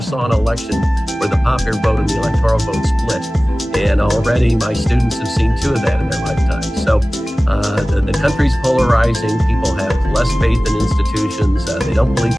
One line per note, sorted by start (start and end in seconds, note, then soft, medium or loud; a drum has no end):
0.00 0.28 C4 medium
0.00 0.28 A4 medium
0.00 0.28 E5 medium
0.00 0.28 G5 medium
0.07 mid tom medium
0.21 mid tom medium
0.32 0.41 A1 loud
0.32 0.45 A3 medium
0.32 0.68 C4 medium
0.32 0.68 E4 medium
0.32 0.68 G4 medium
0.32 12.37 A4 medium
0.32 0.68 B4 loud
0.32 8.35 E5 medium
0.32 8.35 G5 medium
0.32 kick loud
0.32 high conga medium
0.32 shekere soft
0.47 0.56 C4 medium
0.47 closed hi-hat soft
0.57 0.70 E4 medium
0.57 open hi-hat medium
0.57 shekere loud
0.71 0.79 D2 medium
0.71 0.93 C4 medium
0.71 0.93 E4 medium
0.71 0.93 G4 medium
0.71 0.93 B4 medium
0.71 1.07 A5 loud
0.71 closed hi-hat medium
0.71 high conga loud
0.71 shekere soft
0.83 kick loud
0.83 shekere soft
0.97 1.07 E3 medium
0.97 closed hi-hat soft
0.97 high conga medium
1.07 1.44 C4 medium
1.07 1.44 E4 medium
1.07 1.21 E4 medium
1.07 1.44 G4 medium
1.07 1.44 B4 medium
1.07 1.68 G5 loud
1.07 open hi-hat medium
1.07 shekere medium
1.21 1.32 C4 loud
1.21 closed hi-hat medium
1.21 shekere medium
1.32 1.46 A3 medium
1.32 kick loud
1.32 high conga medium
1.32 low conga loud
1.32 shekere soft
1.47 1.94 C4 medium
1.47 1.94 E4 medium
1.47 1.94 G4 medium
1.47 1.94 B4 medium
1.58 1.67 E1 medium
1.58 1.72 E3 loud
1.58 open hi-hat loud
1.58 shekere medium
1.72 2.06 G5 loud
1.72 closed hi-hat medium
1.72 high conga medium
1.72 shekere medium
1.83 2.65 A1 medium
1.83 1.96 A3 medium
1.83 kick loud
1.83 cross-stick medium
1.83 shekere soft
1.97 2.31 C4 medium
1.97 2.08 C4 medium
1.97 2.31 E4 medium
1.97 2.31 G4 medium
1.97 2.31 B4 loud
1.97 low conga loud
2.08 2.21 E4 medium
2.08 2.49 A5 loud
2.08 open hi-hat medium
2.08 shekere loud
2.23 closed hi-hat medium
2.23 low conga loud
2.23 shekere medium
2.33 2.70 C4 medium
2.33 2.70 E4 medium
2.33 2.70 G4 medium
2.33 2.70 B4 loud
2.33 kick loud
2.33 high conga medium
2.33 shekere soft
2.48 2.59 E3 medium
2.48 closed hi-hat soft
2.53 2.60 C6 medium
2.58 2.72 E4 medium
2.58 3.59 A5 loud
2.58 open hi-hat medium
2.58 shekere medium
2.73 2.80 D2 medium
2.73 2.95 C4 medium
2.73 2.83 C4 loud
2.73 2.95 E4 medium
2.73 2.95 G4 medium
2.73 2.95 B4 medium
2.73 closed hi-hat medium
2.73 high conga loud
2.73 shekere medium
2.84 2.98 A3 medium
2.84 kick loud
2.84 shekere soft
2.98 closed hi-hat soft
2.98 high conga medium
3.09 3.23 E3 loud
3.09 3.45 C4 medium
3.09 3.45 E4 medium
3.09 3.45 G4 medium
3.09 3.45 B4 medium
3.09 open hi-hat medium
3.09 shekere medium
3.22 closed hi-hat medium
3.22 shekere medium
3.34 3.48 A3 medium
3.34 kick loud
3.34 high conga medium
3.34 low conga medium
3.34 shekere soft
3.48 3.96 C4 medium
3.48 3.59 C4 medium
3.48 3.96 E4 medium
3.48 3.96 G4 medium
3.48 3.96 B4 loud
3.60 3.73 E4 medium
3.60 open hi-hat loud
3.60 shekere loud
3.74 4.29 G1 medium
3.74 cross-stick medium
3.74 closed hi-hat medium
3.74 high conga medium
3.74 low conga medium
3.74 shekere medium
3.85 kick loud
3.85 shekere soft
3.99 4.10 E3 medium
3.99 4.33 C4 medium
3.99 4.33 E4 medium
3.99 4.33 G4 medium
3.99 4.33 B4 loud
3.99 high conga loud
4.10 4.23 E4 medium
4.10 cross-stick medium
4.10 open hi-hat loud
4.10 low conga medium
4.10 shekere medium
4.24 4.34 C4 loud
4.24 closed hi-hat medium
4.24 shekere medium
4.35 4.45 A1 loud
4.35 4.49 A3 medium
4.35 4.72 C4 medium
4.35 4.71 E4 medium
4.35 4.71 G4 medium
4.35 4.71 B4 loud
4.35 kick loud
4.35 high conga medium
4.35 shekere soft
4.50 closed hi-hat soft
4.61 4.74 E3 loud
4.61 open hi-hat medium
4.61 shekere loud
4.75 4.82 D2 medium
4.75 4.96 C4 medium
4.75 4.97 E4 medium
4.75 4.97 G4 medium
4.75 4.96 B4 medium
4.75 closed hi-hat medium
4.75 high conga loud
4.75 shekere medium
4.86 4.99 A3 medium
4.86 5.12 G5 loud
4.86 kick loud
4.86 shekere soft
5.00 5.10 C4 medium
5.00 closed hi-hat soft
5.00 high conga medium
5.11 5.47 C4 medium
5.11 5.47 E4 medium
5.11 5.24 E4 medium
5.11 5.47 G4 medium
5.11 5.47 B4 medium
5.11 5.76 A5 loud
5.11 open hi-hat medium
5.11 shekere loud
5.25 closed hi-hat medium
5.25 shekere soft
5.36 kick loud
5.36 high conga medium
5.36 low conga medium
5.36 shekere soft
5.50 5.61 E3 medium
5.50 5.98 C4 medium
5.50 5.98 E4 medium
5.50 5.98 G4 medium
5.50 5.98 B4 loud
5.61 5.71 E1 medium
5.61 5.74 E4 medium
5.61 open hi-hat loud
5.61 shekere loud
5.75 5.86 C4 loud
5.75 6.11 G5 loud
5.75 closed hi-hat medium
5.75 high conga medium
5.75 shekere medium
5.86 6.68 A1 medium
5.86 6.00 A3 medium
5.86 kick loud
5.86 cross-stick loud
5.86 shekere soft
6.00 6.35 C4 medium
6.00 6.35 E4 medium
6.00 6.35 G4 medium
6.00 6.35 B4 loud
6.00 low conga loud
6.11 6.25 E3 loud
6.11 7.08 G5 loud
6.11 open hi-hat medium
6.11 shekere medium
6.26 closed hi-hat medium
6.26 low conga loud
6.26 shekere medium
6.37 6.50 A3 medium
6.37 6.73 C4 medium
6.37 6.73 E4 medium
6.37 6.73 G4 medium
6.37 6.73 B4 loud
6.37 kick loud
6.37 high conga medium
6.37 shekere soft
6.51 6.61 C4 medium
6.51 closed hi-hat soft
6.62 6.75 E4 medium
6.62 open hi-hat medium
6.62 shekere medium
6.76 6.84 D2 medium
6.76 6.98 C4 medium
6.76 6.98 E4 medium
6.76 6.98 G4 medium
6.76 6.98 B4 medium
6.76 closed hi-hat medium
6.76 high conga loud
6.76 shekere soft
6.87 kick loud
6.87 shekere soft
7.02 7.12 E3 medium
7.02 closed hi-hat soft
7.02 high conga medium
7.13 7.49 C4 medium
7.13 7.26 E4 medium
7.13 7.49 E4 medium
7.13 7.49 G4 medium
7.13 7.49 B4 medium
7.13 open hi-hat medium
7.13 shekere medium
7.27 7.37 C4 loud
7.27 closed hi-hat medium
7.27 shekere medium
7.38 7.52 A3 medium
7.38 kick loud
7.38 high conga medium
7.38 low conga medium
7.38 shekere soft
7.52 7.86 C4 medium
7.52 7.86 E4 medium
7.52 7.86 G4 medium
7.52 7.86 B4 medium
7.63 7.71 A4 medium
7.63 open hi-hat medium
7.63 shekere medium
7.77 8.33 G1 medium
7.77 cross-stick medium
7.77 closed hi-hat medium
7.77 high conga loud
7.77 low conga medium
7.77 shekere medium
7.88 7.99 C4 medium
7.88 8.02 D4 medium
7.88 7.99 E4 medium
7.88 7.99 G4 medium
7.88 7.99 B4 loud
7.88 kick loud
7.88 shekere soft
8.02 8.24 C4 medium
8.02 8.24 E4 medium
8.02 8.13 E4 medium
8.02 8.24 G4 medium
8.02 8.24 B4 loud
8.02 high conga loud
8.14 8.21 E3 loud
8.14 8.80 A5 loud
8.14 cross-stick medium
8.14 open hi-hat medium
8.14 low conga loud
8.14 shekere medium
8.28 8.37 C4 medium
8.28 8.34 C4 loud
8.28 8.37 E4 medium
8.28 8.37 G4 medium
8.28 8.37 B4 loud
8.28 closed hi-hat medium
8.28 shekere medium
8.39 8.48 F1 loud
8.39 8.75 C4 medium
8.39 8.75 F4 medium
8.39 8.75 A4 medium
8.39 8.75 C5 loud
8.39 12.37 C5 medium
8.39 12.37 C6 medium
8.39 kick loud
8.39 high conga medium
8.39 shekere soft
8.53 8.64 E3 medium
8.53 closed hi-hat soft
8.64 8.77 E4 medium
8.64 open hi-hat medium
8.64 shekere medium
8.78 8.85 A1 medium
8.78 9.00 C4 medium
8.78 8.88 C4 loud
8.78 9.00 F4 medium
8.78 9.00 A4 medium
8.78 9.00 C5 medium
8.78 9.16 C6 loud
8.78 closed hi-hat medium
8.78 high conga loud
8.78 shekere medium
8.90 9.03 A3 medium
8.90 kick loud
8.90 shekere soft
9.04 closed hi-hat soft
9.04 high conga medium
9.15 9.28 E3 loud
9.15 9.51 C4 medium
9.15 9.50 F4 medium
9.15 9.51 A4 medium
9.15 9.51 C5 medium
9.15 9.79 A5 loud
9.15 open hi-hat medium
9.15 shekere medium
9.28 closed hi-hat medium
9.28 shekere medium
9.39 9.52 A3 medium
9.39 kick loud
9.39 high conga medium
9.39 low conga medium
9.39 shekere soft
9.54 10.01 C4 medium
9.54 9.64 C4 medium
9.54 10.01 F4 medium
9.54 10.01 A4 medium
9.54 10.01 C5 loud
9.65 9.74 C2 medium
9.65 9.78 E4 medium
9.65 open hi-hat medium
9.65 shekere loud
9.79 10.17 A5 loud
9.79 closed hi-hat medium
9.79 high conga medium
9.79 shekere medium
9.90 10.72 F1 medium
9.90 kick loud
9.90 cross-stick loud
9.90 shekere soft
10.04 10.15 E3 medium
10.04 10.38 C4 medium
10.04 10.38 F4 medium
10.04 10.38 A4 medium
10.04 10.38 C5 loud
10.04 low conga loud
10.15 10.28 E4 medium
10.15 10.66 C6 loud
10.15 open hi-hat medium
10.15 shekere loud
10.29 10.39 C4 loud
10.29 closed hi-hat medium
10.29 low conga medium
10.29 shekere medium
10.40 10.54 A3 medium
10.40 10.76 C4 medium
10.40 10.76 F4 medium
10.40 10.76 A4 medium
10.40 10.76 C5 loud
10.40 kick loud
10.40 high conga medium
10.40 shekere soft
10.55 closed hi-hat soft
10.66 10.79 E3 loud
10.66 11.63 C6 loud
10.66 open hi-hat medium
10.66 shekere loud
10.80 10.87 A1 medium
10.80 11.02 C4 medium
10.80 11.02 F4 medium
10.80 11.02 A4 medium
10.80 11.02 C5 medium
10.80 closed hi-hat medium
10.80 high conga loud
10.80 shekere soft
10.91 11.04 A3 medium
10.91 kick loud
10.91 shekere soft
11.05 11.15 C4 medium
11.05 closed hi-hat soft
11.05 high conga medium
11.16 11.52 C4 medium
11.16 11.29 E4 medium
11.16 11.52 F4 medium
11.16 11.52 A4 medium
11.16 11.52 C5 medium
11.16 open hi-hat medium
11.16 shekere medium
11.31 closed hi-hat medium
11.31 shekere medium
11.41 kick loud
11.41 high conga medium
11.41 low conga medium
11.41 shekere soft
11.55 11.66 E3 medium
11.55 12.03 C4 medium
11.55 12.03 F4 medium
11.55 12.03 A4 medium
11.55 12.03 C5 loud
11.67 11.79 E4 medium
11.67 open hi-hat medium
11.67 shekere medium
11.81 12.36 C2 loud
11.81 11.91 C4 loud
11.81 cross-stick medium
11.81 closed hi-hat medium
11.81 high conga medium
11.81 low conga medium
11.81 shekere medium
11.92 12.05 A3 medium
11.92 kick loud
11.92 shekere soft
12.06 12.37 C4 medium
12.06 12.37 F4 medium
12.06 12.37 A4 medium
12.06 12.37 C5 loud
12.06 high conga loud
12.17 12.30 E3 loud
12.17 12.37 G5 loud
12.17 cross-stick medium
12.17 open hi-hat medium
12.17 low conga loud
12.17 shekere medium
12.31 closed hi-hat medium
12.31 shekere medium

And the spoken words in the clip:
saw an election where the popular vote and the electoral vote split. And already my students have seen two of that in their lifetime. So uh, the, the country's polarizing. People have less faith in institutions. Uh, they don't believe